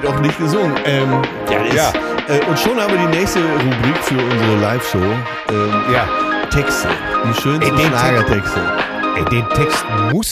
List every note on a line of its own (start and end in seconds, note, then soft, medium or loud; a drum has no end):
0.00 1.67 G#3 medium
0.00 1.69 F4 medium
0.00 1.67 C5 medium
0.00 riser medium
0.05 0.24 G#2 medium
0.05 0.25 D#3 medium
0.05 0.25 G#3 medium
0.05 0.26 G#3 medium
0.05 0.26 C4 medium
0.05 0.25 C4 medium
0.05 0.26 D#4 medium
0.05 0.25 G#4 medium
0.05 0.26 C5 medium
0.05 0.26 D#5 loud
0.05 open hi-hat loud
0.17 closed hi-hat soft
0.29 0.50 G#3 medium
0.29 0.50 C4 medium
0.29 0.50 D#4 medium
0.29 0.50 C5 medium
0.29 0.50 D#5 medium
0.29 kick loud
0.29 snare medium
0.29 closed hi-hat soft
0.40 0.73 G#2 medium
0.40 0.73 D#3 medium
0.40 0.73 G#3 medium
0.40 0.74 C4 medium
0.40 0.74 G#4 medium
0.40 closed hi-hat soft
0.53 0.63 G#3 medium
0.53 0.63 C4 medium
0.53 0.63 D#4 medium
0.53 0.63 C5 medium
0.53 0.63 D#5 medium
0.53 open hi-hat medium
0.64 0.74 G#3 medium
0.64 0.74 C4 medium
0.64 0.74 D#4 medium
0.64 0.74 C5 medium
0.64 0.74 G#5 loud
0.64 closed hi-hat soft
0.75 0.88 G#2 medium
0.75 0.88 D#3 medium
0.75 0.88 G#3 medium
0.75 0.97 G#3 medium
0.75 0.97 C4 medium
0.75 0.88 C4 medium
0.75 0.97 D#4 medium
0.75 0.89 G#4 medium
0.75 0.97 C5 medium
0.75 0.97 F5 medium
0.75 kick loud
0.75 snare medium
0.75 closed hi-hat soft
0.88 closed hi-hat soft
1.00 1.21 G#3 medium
1.00 1.21 C4 medium
1.00 1.21 D#4 medium
1.00 1.21 C5 medium
1.00 1.21 F5 loud
1.00 open hi-hat loud
1.11 1.23 G#2 loud
1.11 1.24 D#3 medium
1.11 1.24 G#3 medium
1.11 1.24 C4 medium
1.11 1.24 A#4 loud
1.11 closed hi-hat medium
1.24 1.44 G#3 medium
1.24 1.44 C4 medium
1.24 1.44 D#4 medium
1.24 1.44 C5 medium
1.24 1.44 G#5 medium
1.24 kick loud
1.24 snare medium
1.24 closed hi-hat soft
1.35 closed hi-hat soft
1.46 1.59 D#3 medium
1.46 1.59 G#3 medium
1.46 1.61 G#3 medium
1.46 1.61 C4 medium
1.46 1.59 C4 medium
1.46 1.61 D#4 medium
1.46 1.59 G#4 loud
1.46 1.61 C5 medium
1.46 1.61 D#5 medium
1.46 open hi-hat medium
1.59 closed hi-hat medium
1.71 1.85 F3 medium
1.71 4.51 F3 medium
1.71 1.85 A#3 medium
1.71 1.85 D#4 medium
1.71 4.51 D#4 medium
1.71 1.85 A#4 medium
1.71 3.58 A#4 medium
1.71 1.85 D#5 medium
1.71 kick loud
1.71 snare medium
1.71 closed hi-hat soft
1.83 closed hi-hat soft
1.94 2.13 D#3 medium
1.94 2.14 F3 medium
1.94 2.15 F3 medium
1.94 2.15 A#3 medium
1.94 2.14 A#3 medium
1.94 2.15 D#4 medium
1.94 2.14 F4 medium
1.94 2.15 A#4 medium
1.94 2.15 D#5 loud
1.94 snare medium
1.94 open hi-hat loud
2.06 closed hi-hat medium
2.18 2.39 F3 medium
2.18 2.39 A#3 medium
2.18 2.39 D#4 medium
2.18 2.39 A#4 medium
2.18 2.39 D#5 medium
2.18 kick loud
2.18 snare medium
2.18 closed hi-hat soft
2.29 2.62 D#3 medium
2.29 2.62 F3 medium
2.29 2.62 A#3 medium
2.29 2.63 F4 medium
2.29 closed hi-hat soft
2.42 2.52 F3 medium
2.42 2.52 A#3 medium
2.42 2.52 D#4 medium
2.42 2.52 A#4 medium
2.42 2.52 D#5 medium
2.42 snare medium
2.42 open hi-hat medium
2.53 2.63 F3 medium
2.53 2.63 A#3 medium
2.53 2.63 D#4 medium
2.53 2.63 A#4 medium
2.53 2.63 G5 loud
2.53 closed hi-hat medium
2.65 2.80 F3 medium
2.65 2.80 A#3 medium
2.65 2.80 D#4 medium
2.65 2.80 A#4 medium
2.65 2.80 D#5 medium
2.65 kick loud
2.65 snare medium
2.65 closed hi-hat soft
2.77 closed hi-hat soft
2.88 3.08 D#3 medium
2.88 3.08 F3 medium
2.88 3.10 F3 medium
2.88 3.10 A#3 medium
2.88 3.08 A#3 medium
2.88 3.10 D#4 medium
2.88 3.08 F4 medium
2.88 3.10 A#4 medium
2.88 3.10 D#5 loud
2.88 snare medium
2.88 open hi-hat loud
3.01 closed hi-hat medium
3.13 3.33 F3 medium
3.13 3.33 A#3 medium
3.13 3.33 D#4 medium
3.13 3.33 A#4 medium
3.13 3.33 D#5 medium
3.13 kick loud
3.13 snare medium
3.13 closed hi-hat medium
3.24 3.57 D#3 medium
3.24 3.57 F3 medium
3.24 3.57 A#3 medium
3.24 3.57 F4 medium
3.24 closed hi-hat soft
3.36 3.46 F3 medium
3.36 3.46 A#3 medium
3.36 3.46 D#4 medium
3.36 3.46 A#4 medium
3.36 3.46 D#5 medium
3.36 snare medium
3.36 open hi-hat medium
3.48 3.58 F3 medium
3.48 3.58 A#3 medium
3.48 3.58 D#4 medium
3.48 3.58 A#4 medium
3.48 3.58 G5 loud
3.48 closed hi-hat medium
3.60 3.74 F3 medium
3.60 3.74 A#3 medium
3.60 3.74 D#4 medium
3.60 3.74 A#4 medium
3.60 4.53 C5 medium
3.60 3.74 D#5 medium
3.60 kick loud
3.60 snare medium
3.60 closed hi-hat medium
3.72 snare medium
3.72 closed hi-hat soft
3.83 4.02 D#3 medium
3.83 4.03 F3 medium
3.83 4.04 F3 loud
3.83 4.04 A#3 medium
3.83 4.03 A#3 medium
3.83 4.04 D#4 medium
3.83 4.03 F4 medium
3.83 4.04 A#4 medium
3.83 4.04 D#5 loud
3.83 snare loud
3.83 open hi-hat loud
3.95 snare medium
3.95 closed hi-hat soft
4.07 4.21 F3 medium
4.07 4.21 A#3 medium
4.07 4.21 D#4 medium
4.07 4.21 A#4 medium
4.07 4.21 D#5 loud
4.07 kick loud
4.07 snare medium
4.07 closed hi-hat medium
4.19 snare medium
4.19 closed hi-hat soft
4.30 4.50 D#3 medium
4.30 4.50 F3 medium
4.30 4.51 F3 medium
4.30 4.51 A#3 medium
4.30 4.50 A#3 medium
4.30 4.51 D#4 medium
4.30 4.50 F4 medium
4.30 4.51 A#4 medium
4.30 4.51 D#5 loud
4.30 snare loud
4.30 open hi-hat medium
4.42 snare medium
4.42 closed hi-hat medium
4.54 4.69 F3 medium
4.54 4.69 A#3 medium
4.54 4.69 D#4 medium
4.54 4.69 A#4 medium
4.54 4.69 D#5 loud
4.78 4.92 F3 medium
4.78 4.92 A#3 medium
4.78 4.92 D#4 medium
4.78 4.92 A#4 medium
4.78 4.92 D#5 loud
5.01 5.16 F3 medium
5.01 5.16 A#3 medium
5.01 5.16 D#4 medium
5.01 5.16 A#4 medium
5.01 5.16 D#5 loud
5.25 5.39 F3 medium
5.25 5.39 A#3 medium
5.25 5.39 D#4 medium
5.25 5.39 A#4 medium
5.25 5.39 D#5 loud
5.49 5.70 G#1 medium
5.49 9.23 C3 medium
5.49 7.36 G#3 medium
5.49 5.63 G#3 medium
5.49 5.63 C4 medium
5.49 9.23 D#4 medium
5.49 5.63 D#4 medium
5.49 5.63 C5 medium
5.49 5.63 D#5 medium
5.49 5.63 D#6 medium
5.49 kick loud
5.49 closed hi-hat medium
5.49 crash loud
5.49 downlifter medium
5.49 cabasa soft
5.61 closed hi-hat soft
5.72 5.94 G#1 loud
5.72 5.93 G#3 loud
5.72 5.93 C4 medium
5.72 5.93 D#4 medium
5.72 5.93 C5 medium
5.72 5.93 D#5 loud
5.72 5.93 D#6 loud
5.72 open hi-hat loud
5.72 cabasa medium
5.84 closed hi-hat medium
5.84 cabasa soft
5.96 6.17 G#1 medium
5.96 6.17 G#3 medium
5.96 6.17 C4 medium
5.96 6.17 D#4 medium
5.96 6.17 C5 medium
5.96 6.17 D#5 loud
5.96 6.17 D#6 loud
5.96 kick loud
5.96 clap loud
5.96 closed hi-hat medium
5.96 cabasa soft
6.08 closed hi-hat soft
6.20 6.29 G#1 medium
6.20 6.30 G#3 medium
6.20 6.30 C4 medium
6.20 6.30 D#4 medium
6.20 6.30 C5 medium
6.20 6.30 D#5 loud
6.20 6.30 D#6 loud
6.20 open hi-hat medium
6.20 cabasa medium
6.31 6.41 G#1 medium
6.31 6.41 G#3 medium
6.31 6.41 C4 medium
6.31 6.41 D#4 medium
6.31 6.41 C5 loud
6.31 6.41 G#5 loud
6.31 6.41 G#6 loud
6.31 closed hi-hat medium
6.31 cabasa soft
6.43 6.65 G#1 medium
6.43 6.64 G#3 medium
6.43 6.64 C4 medium
6.43 6.64 D#4 medium
6.43 6.64 C5 medium
6.43 6.64 F5 medium
6.43 6.64 F6 medium
6.43 kick loud
6.43 closed hi-hat medium
6.43 cabasa soft
6.55 closed hi-hat soft
6.67 6.88 G#1 loud
6.67 6.88 G#3 loud
6.67 6.88 C4 medium
6.67 6.88 D#4 medium
6.67 6.88 C5 medium
6.67 6.88 F5 loud
6.67 6.88 F6 loud
6.67 open hi-hat loud
6.67 cabasa medium
6.79 closed hi-hat medium
6.79 cabasa soft
6.90 7.12 G#1 loud
6.90 7.11 G#3 medium
6.90 7.11 C4 medium
6.90 7.11 D#4 medium
6.90 7.11 C5 medium
6.90 7.11 G#5 medium
6.90 7.11 G#6 medium
6.90 kick loud
6.90 clap loud
6.90 closed hi-hat medium
6.90 cabasa soft
7.02 closed hi-hat soft
7.14 7.35 G#1 medium
7.14 7.28 G#3 medium
7.14 7.28 C4 medium
7.14 7.28 D#4 medium
7.14 7.28 C5 medium
7.14 7.28 D#5 medium
7.14 7.28 D#6 medium
7.14 open hi-hat medium
7.14 cabasa medium
7.26 closed hi-hat medium
7.26 cabasa soft
7.38 7.59 G#1 loud
7.38 9.25 G3 medium
7.38 7.52 G#3 medium
7.38 7.52 C4 medium
7.38 7.52 D#4 medium
7.38 7.52 C5 medium
7.38 7.52 D#5 loud
7.38 7.52 D#6 loud
7.38 kick loud
7.38 closed hi-hat medium
7.38 cabasa soft
7.50 closed hi-hat soft
7.61 7.83 G#1 loud
7.61 7.82 G#3 loud
7.61 7.82 C4 medium
7.61 7.82 D#4 medium
7.61 7.82 C5 medium
7.61 7.82 D#5 loud
7.61 7.82 D#6 loud
7.61 open hi-hat loud
7.61 cabasa medium
7.73 closed hi-hat medium
7.73 cabasa soft
7.85 8.06 G#1 loud
7.85 8.06 G#3 medium
7.85 8.06 C4 medium
7.85 8.06 D#4 medium
7.85 8.06 C5 medium
7.85 8.06 D#5 loud
7.85 8.06 D#6 medium
7.85 kick loud
7.85 clap loud
7.85 closed hi-hat medium
7.85 cabasa soft
7.97 closed hi-hat soft
8.09 8.18 G#1 loud
8.09 8.19 G#3 medium
8.09 8.19 C4 medium
8.09 8.19 D#4 medium
8.09 8.19 C5 medium
8.09 8.19 D#5 medium
8.09 8.19 D#6 loud
8.09 open hi-hat medium
8.09 cabasa medium
8.20 8.30 G#1 medium
8.20 8.30 G#3 loud
8.20 8.30 C4 medium
8.20 8.30 D#4 medium
8.20 8.30 C5 medium
8.20 8.30 G#5 loud
8.20 8.30 G#6 loud
8.20 closed hi-hat medium
8.20 cabasa soft
8.32 8.53 G#1 medium
8.32 8.53 G#3 medium
8.32 8.53 C4 medium
8.32 8.53 D#4 medium
8.32 8.53 C5 medium
8.32 8.53 F5 medium
8.32 8.53 F6 medium
8.32 kick loud
8.32 closed hi-hat medium
8.32 cabasa soft
8.44 closed hi-hat soft
8.56 8.77 G#1 loud
8.56 8.77 G#3 medium
8.56 8.77 C4 medium
8.56 8.77 D#4 medium
8.56 8.77 C5 medium
8.56 8.77 F5 loud
8.56 8.77 F6 loud
8.56 open hi-hat loud
8.56 cabasa medium
8.68 closed hi-hat medium
8.68 cabasa soft
8.79 9.01 G#2 loud
8.79 9.00 G#3 medium
8.79 9.00 C4 medium
8.79 9.00 D#4 medium
8.79 9.00 C5 medium
8.79 9.00 G#5 medium
8.79 9.00 G#6 medium
8.79 kick loud
8.79 clap loud
8.79 closed hi-hat medium
8.79 cabasa soft
8.91 closed hi-hat soft
9.03 9.24 G#1 loud
9.03 9.17 G#3 medium
9.03 9.17 C4 medium
9.03 9.17 D#4 medium
9.03 9.17 C5 medium
9.03 9.17 D#5 medium
9.03 9.17 D#6 medium
9.03 open hi-hat loud
9.03 cabasa medium
9.15 closed hi-hat medium
9.15 cabasa soft
9.27 9.48 D#1 loud
9.27 10.12 D#3 medium
9.27 9.41 F3 medium
9.27 9.41 A#3 medium
9.27 10.12 A#3 medium
9.27 9.41 D#4 medium
9.27 10.12 F4 medium
9.27 9.41 A#4 medium
9.27 9.41 D#5 medium
9.27 9.41 D#6 loud
9.27 kick loud
9.27 closed hi-hat medium
9.27 cabasa soft
9.39 closed hi-hat soft
9.50 9.72 D#1 loud
9.50 9.71 F3 loud
9.50 9.71 A#3 medium
9.50 9.71 D#4 medium
9.50 9.71 A#4 medium
9.50 9.71 D#5 loud
9.50 9.71 D#6 loud
9.50 open hi-hat loud
9.50 cabasa medium
9.62 closed hi-hat medium
9.62 cabasa soft
9.74 9.95 D#1 loud
9.74 9.95 F3 medium
9.74 9.95 A#3 medium
9.74 9.95 D#4 medium
9.74 9.95 A#4 medium
9.74 9.95 D#5 loud
9.74 9.95 D#6 loud
9.74 kick loud
9.74 clap loud
9.74 closed hi-hat soft
9.74 cabasa soft
9.86 closed hi-hat soft
9.97 10.07 D#1 medium
9.97 10.08 F3 medium
9.97 10.08 A#3 medium
9.97 10.08 D#4 medium
9.97 10.08 A#4 medium
9.97 10.08 D#5 medium
9.97 10.08 D#6 loud
9.97 open hi-hat medium
9.97 cabasa medium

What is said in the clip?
doch nicht gesungen. Ähm, ja, das, Ja. Äh, und schon haben wir die nächste Rubrik für unsere Live-Show. Ähm, Ja. Texte, die schönsten Ey, Schlagertexte. Ey, den Text muss